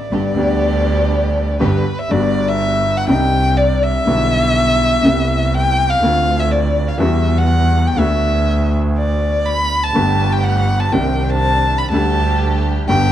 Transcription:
0.00 1.60 D5 medium
0.11 0.32 G1 soft
0.11 0.32 G2 medium
0.11 0.32 D3 soft
0.11 0.32 G3 soft
0.11 0.32 B3 soft
0.11 0.33 B3 soft
0.11 0.33 D4 soft
0.11 0.32 G4 soft
0.11 0.33 G4 medium
0.35 1.54 D2 medium
0.35 1.55 D2 medium
0.35 1.55 D3 medium
0.35 1.54 G3 medium
0.35 1.55 B3 medium
0.35 1.55 D4 medium
0.35 1.55 G4 medium
0.35 1.56 G4 medium
1.60 1.82 G1 medium
1.60 1.82 G2 medium
1.60 1.82 D3 medium
1.60 1.82 G3 medium
1.60 1.82 B3 medium
1.60 1.82 D4 medium
1.60 1.82 G4 medium
1.60 1.83 G4 medium
1.60 2.01 B4 medium
1.99 2.13 E5 medium
2.09 3.05 G1 medium
2.09 3.05 G2 medium
2.09 3.04 D3 medium
2.09 3.05 G3 soft
2.09 3.06 B3 medium
2.09 3.06 F#4 medium
2.09 2.50 D5 medium
2.49 2.99 E5 loud
2.97 3.09 F#5 medium
3.07 4.03 C2 medium
3.07 4.03 C3 medium
3.07 4.03 G3 medium
3.07 4.03 C4 medium
3.07 4.02 D4 medium
3.07 4.04 D#4 medium
3.07 3.59 G5 loud
3.57 3.85 D5 loud
3.83 5.56 E5 loud
4.05 5.00 B1 medium
4.05 5.01 B1 medium
4.05 5.00 B2 medium
4.05 4.99 D3 medium
4.05 5.00 G3 medium
4.05 5.00 B3 medium
4.05 5.01 E4 medium
5.04 5.97 C2 medium
5.04 5.97 C3 medium
5.04 5.97 A3 medium
5.04 5.98 B3 medium
5.04 5.98 E4 medium
5.54 5.92 G5 loud
5.90 6.41 F5 loud
6.02 6.95 D2 medium
6.02 6.95 D3 medium
6.02 6.95 A3 medium
6.02 6.96 C4 medium
6.02 6.96 F4 medium
6.40 6.53 E5 medium
6.52 6.90 D5 medium
6.88 7.00 F5 medium
6.98 7.93 E2 medium
6.98 7.94 E2 medium
6.98 7.93 E3 medium
6.98 7.93 G3 medium
6.98 7.94 B3 medium
6.98 7.39 E5 medium
7.02 7.94 F#4 medium
7.38 7.89 F#5 medium
7.87 8.01 G5 medium
7.97 9.85 D2 medium
7.97 9.86 D2 medium
7.97 9.86 D3 medium
7.97 9.85 A3 medium
7.97 9.86 B3 medium
7.97 9.86 F#4 medium
7.97 8.73 E5 medium
8.98 9.47 D5 medium
9.46 9.85 B5 loud
9.83 10.34 A5 loud
9.93 10.89 G1 medium
9.93 10.89 G2 medium
9.93 10.88 D3 medium
9.93 10.89 A3 medium
9.93 10.89 B3 medium
9.93 10.90 G4 medium
10.32 10.45 G5 medium
10.44 10.82 F#5 medium
10.80 10.94 A5 medium
10.92 11.87 C2 medium
10.92 11.87 C3 medium
10.92 11.86 D#3 medium
10.92 11.87 C4 medium
10.92 11.87 D4 medium
10.92 11.88 G4 medium
10.92 11.31 G5 medium
11.30 11.80 A5 loud
11.78 11.91 B5 medium
11.90 12.84 D2 medium
11.90 12.85 D2 medium
11.90 11.92 D3 medium
11.90 12.85 D3 medium
11.90 12.84 G3 medium
11.90 12.84 A3 medium
11.90 12.85 A3 medium
11.90 12.84 D4 medium
11.90 12.85 G4 medium
11.90 12.61 A5 medium
11.95 12.86 G4 medium
12.87 13.11 G1 medium
12.87 13.11 G2 medium
12.87 13.11 D3 medium
12.87 13.11 G3 medium
12.87 13.11 B3 medium
12.87 13.11 D4 medium
12.87 13.11 G4 medium
12.87 13.11 G5 loud

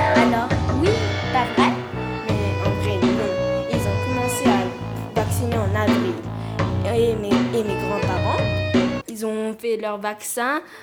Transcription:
0.00 0.21 B2 medium
0.00 0.21 F#3 medium
0.00 0.21 A3 medium
0.00 0.21 D#4 medium
0.00 0.83 D#4 medium
0.00 0.82 F#4 medium
0.00 0.82 A4 medium
0.00 0.16 B4 loud
0.00 0.82 C#5 medium
0.15 0.38 B1 medium
0.15 snare loud
0.15 open hi-hat medium
0.15 tambourine medium
0.50 0.86 D#2 medium
0.50 muted overdriven electric guitar stroke soft
0.50 kick medium
0.50 open hi-hat medium
0.50 tambourine soft
0.68 muted overdriven electric guitar stroke soft
0.68 tambourine medium
0.86 1.08 B1 medium
0.86 kick medium
0.86 crash medium
1.23 1.44 B1 medium
1.57 1.80 B2 medium
1.57 snare loud
1.57 open hi-hat soft
1.92 2.15 B1 medium
1.92 2.29 A4 medium
2.27 2.51 B1 medium
2.27 3.04 B4 medium
2.27 kick medium
2.27 open hi-hat soft
2.65 2.88 B1 medium
2.65 kick medium
3.02 3.24 B1 medium
3.02 3.73 C#5 loud
3.02 snare loud
3.02 open hi-hat soft
3.38 3.59 B1 medium
3.73 3.95 A1 medium
3.73 5.12 B4 loud
3.73 kick medium
3.73 open hi-hat soft
4.09 4.31 A1 medium
4.44 4.66 A1 medium
4.44 snare loud
4.44 open hi-hat medium
4.81 5.02 A1 medium
5.16 5.38 A1 medium
5.16 kick medium
5.16 open hi-hat soft
5.52 5.74 A1 medium
5.52 kick medium
5.87 6.10 A2 medium
5.87 snare loud
5.87 open hi-hat soft
6.25 6.59 A1 medium
6.59 6.81 B1 medium
6.59 kick medium
6.59 open hi-hat soft
6.96 7.17 B1 medium
7.31 7.54 B2 medium
7.31 snare loud
7.31 open hi-hat soft
7.66 7.89 B1 medium
7.66 7.99 A4 medium
7.98 8.19 B4 medium
8.02 8.25 B1 medium
8.02 kick medium
8.02 open hi-hat soft
8.17 8.76 D#5 medium
8.38 8.60 B1 medium
8.38 kick medium
8.74 8.96 B1 medium
8.74 9.02 C#5 medium
8.74 snare loud
8.74 open hi-hat soft

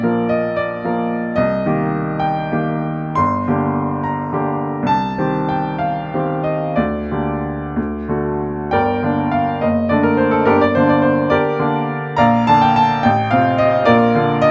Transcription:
0.00 1.41 A#1 soft
0.00 0.80 F3 soft
0.00 0.80 A#3 soft
0.00 0.80 A#4 soft
0.00 0.30 D5 medium
0.29 0.57 D#5 medium
0.56 1.37 D5 medium
0.84 1.34 F3 soft
0.84 1.34 A#3 soft
0.84 1.35 A#4 soft
1.36 1.65 C2 soft
1.36 2.21 D#5 medium
1.66 2.48 D#3 soft
1.66 2.49 A#3 soft
1.66 2.49 G4 soft
2.20 3.17 G5 medium
2.52 3.14 D#3 soft
2.52 3.14 A#3 soft
2.52 3.14 G4 soft
3.15 3.47 G1 soft
3.15 4.03 C6 medium
3.48 4.28 D3 soft
3.48 4.29 A#3 soft
3.48 4.29 G4 soft
4.04 4.32 A#5 soft
4.33 4.85 D3 soft
4.33 4.85 A#3 soft
4.33 4.86 G4 soft
4.83 5.15 C2 soft
4.83 5.49 A5 medium
5.18 6.09 D#3 soft
5.18 6.09 C4 soft
5.18 6.10 G4 soft
5.49 5.81 G5 medium
5.79 6.44 F5 medium
6.14 6.73 D#3 soft
6.14 6.74 C4 soft
6.14 6.74 G4 soft
6.43 6.77 D#5 medium
6.76 7.09 D2 soft
6.76 8.40 D5 soft
7.11 7.73 D3 soft
7.11 7.73 A#3 soft
7.11 7.73 G4 soft
7.76 8.08 D2 soft
8.09 8.68 D3 soft
8.09 8.69 A3 soft
8.09 8.69 F#4 soft
8.71 9.02 G1 soft
8.71 9.29 A#4 medium
8.71 9.29 D5 soft
8.71 9.33 G5 medium
9.03 9.59 D3 soft
9.03 9.59 A#3 soft
9.03 9.60 D4 soft
9.31 9.62 F5 medium
9.61 9.90 F#1 soft
9.61 9.90 D#5 medium
9.89 10.44 D3 soft
9.89 10.44 A3 soft
9.89 10.44 D4 soft
9.89 10.04 D5 medium
10.03 10.19 A#4 medium
10.17 10.33 C5 medium
10.31 10.47 A4 medium
10.46 10.76 G1 soft
10.46 10.61 D4 medium
10.46 10.61 G4 medium
10.46 10.61 A#4 medium
10.61 10.76 D5 medium
10.75 11.56 D3 soft
10.75 11.56 A#3 soft
10.75 11.57 D4 soft
10.75 10.90 C5 medium
10.89 11.04 D5 medium
11.02 11.31 C5 medium
11.30 12.13 G4 medium
11.30 12.13 A#4 medium
11.30 12.17 D5 medium
11.59 12.14 D3 soft
11.59 12.14 A#3 soft
11.59 12.14 D4 soft
12.17 12.47 A#1 medium
12.17 12.45 D5 medium
12.17 12.45 F5 medium
12.17 12.47 A#5 medium
12.47 13.00 D3 soft
12.47 13.01 A#3 soft
12.47 13.01 D4 soft
12.47 12.62 A5 medium
12.62 12.76 G5 medium
12.76 13.04 A5 medium
13.03 13.31 A1 medium
13.03 13.31 G5 medium
13.31 13.83 C3 soft
13.31 13.83 C4 soft
13.31 13.83 F4 soft
13.31 13.58 F5 medium
13.58 13.86 D#5 medium
13.85 14.13 A#1 medium
13.85 14.14 F4 medium
13.85 14.38 A#4 medium
13.85 14.41 D5 medium
14.15 14.50 D3 soft
14.15 14.50 A#3 soft
14.15 14.50 F4 medium
14.42 14.50 D#5 medium

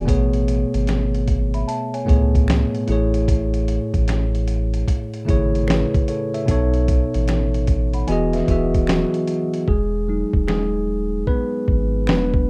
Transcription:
0.00 0.10 E3 medium
0.00 0.10 F#4 medium
0.00 0.10 E5 medium
0.05 0.64 A1 loud
0.05 1.28 B2 medium
0.05 1.28 A3 medium
0.05 1.29 B3 medium
0.05 1.29 G#4 medium
0.05 kick medium
0.09 1.30 C#5 medium
0.09 closed hi-hat medium
0.33 closed hi-hat soft
0.48 closed hi-hat medium
0.74 1.64 G#1 medium
0.74 closed hi-hat medium
0.87 finger snap medium
0.87 snare medium
0.87 closed hi-hat medium
1.15 closed hi-hat soft
1.28 kick medium
1.28 closed hi-hat medium
1.54 1.67 E5 medium
1.54 1.68 B5 medium
1.54 closed hi-hat soft
1.68 1.92 E5 medium
1.68 1.92 A5 medium
1.68 closed hi-hat medium
1.94 2.84 C#5 medium
1.94 2.84 G#5 medium
1.94 closed hi-hat soft
2.05 2.65 C#2 medium
2.05 2.86 A2 medium
2.05 2.87 A3 medium
2.05 2.88 B3 medium
2.05 2.88 G#4 medium
2.05 kick medium
2.09 2.89 C#5 medium
2.09 closed hi-hat medium
2.35 kick medium
2.35 closed hi-hat soft
2.48 finger snap medium
2.48 snare loud
2.48 closed hi-hat medium
2.75 closed hi-hat soft
2.87 3.79 A1 medium
2.87 4.18 A2 medium
2.87 4.18 A3 medium
2.87 4.19 E4 medium
2.87 4.20 G#4 medium
2.87 closed hi-hat medium
2.92 4.20 C#5 medium
3.14 closed hi-hat medium
3.28 kick loud
3.28 closed hi-hat medium
3.54 closed hi-hat soft
3.68 closed hi-hat medium
3.94 4.84 A1 medium
3.94 kick medium
3.94 closed hi-hat soft
4.08 finger snap medium
4.08 snare medium
4.08 closed hi-hat medium
4.35 closed hi-hat soft
4.48 closed hi-hat medium
4.74 closed hi-hat soft
4.88 kick medium
4.88 closed hi-hat medium
5.14 closed hi-hat soft
5.25 5.85 G#1 medium
5.25 6.20 C#3 medium
5.25 6.21 A3 medium
5.25 6.22 E4 medium
5.25 5.67 G#4 medium
5.25 kick medium
5.25 closed hi-hat medium
5.30 5.69 C#5 loud
5.55 closed hi-hat soft
5.67 6.06 G#4 medium
5.67 6.06 B4 medium
5.67 finger snap medium
5.67 snare loud
5.67 closed hi-hat medium
5.94 kick loud
5.94 closed hi-hat soft
6.08 6.33 A4 medium
6.08 6.33 C#5 medium
6.08 closed hi-hat medium
6.34 6.50 C#5 medium
6.34 6.72 E5 medium
6.34 closed hi-hat soft
6.46 7.05 B1 loud
6.46 7.68 B2 medium
6.46 7.69 B3 medium
6.46 7.69 D#4 medium
6.46 kick medium
6.46 closed hi-hat medium
6.50 7.70 A4 medium
6.50 7.71 C#5 loud
6.74 closed hi-hat soft
6.88 kick medium
6.88 closed hi-hat medium
7.14 8.05 A1 medium
7.14 closed hi-hat medium
7.28 finger snap medium
7.28 snare medium
7.28 closed hi-hat medium
7.54 closed hi-hat soft
7.67 kick medium
7.67 closed hi-hat medium
7.93 8.08 F#5 medium
7.93 8.08 B5 medium
7.93 closed hi-hat soft
8.07 8.43 E1 loud
8.07 8.42 E3 medium
8.07 8.43 B3 medium
8.07 8.43 F#4 medium
8.07 8.44 G#4 medium
8.07 8.32 D#5 medium
8.07 8.32 G#5 medium
8.07 closed hi-hat medium
8.12 8.45 D#5 medium
8.33 9.50 B4 medium
8.33 9.50 E5 medium
8.33 snare soft
8.33 closed hi-hat soft
8.47 9.04 D#1 medium
8.47 9.41 E3 medium
8.47 9.42 B3 medium
8.47 8.86 F#4 medium
8.47 9.43 G#4 medium
8.47 kick medium
8.47 closed hi-hat medium
8.51 9.43 E5 loud
8.74 kick medium
8.74 closed hi-hat soft
8.87 9.65 F#3 medium
8.87 9.70 F#4 medium
8.87 finger snap medium
8.87 snare loud
8.87 closed hi-hat medium
9.14 closed hi-hat soft
9.27 closed hi-hat medium
9.54 closed hi-hat medium
9.68 10.24 E1 loud
9.68 10.08 G#3 medium
9.68 10.46 G#4 loud
9.68 kick medium
10.08 10.66 F#3 medium
10.08 10.48 G#3 soft
10.08 10.66 D#4 medium
10.33 11.24 D#1 medium
10.33 kick medium
10.48 11.25 G#3 medium
10.48 11.30 G#4 medium
10.48 finger snap medium
10.48 snare medium
11.27 12.05 B3 medium
11.27 12.04 B4 loud
11.27 kick medium
11.68 12.10 G#1 medium
11.68 kick medium
12.07 12.49 E1 loud
12.07 12.49 F#3 medium
12.07 12.49 G#3 soft
12.07 12.49 B3 medium
12.07 12.49 D4 medium
12.07 12.49 B4 medium
12.07 finger snap medium
12.07 snare loud
12.34 kick loud

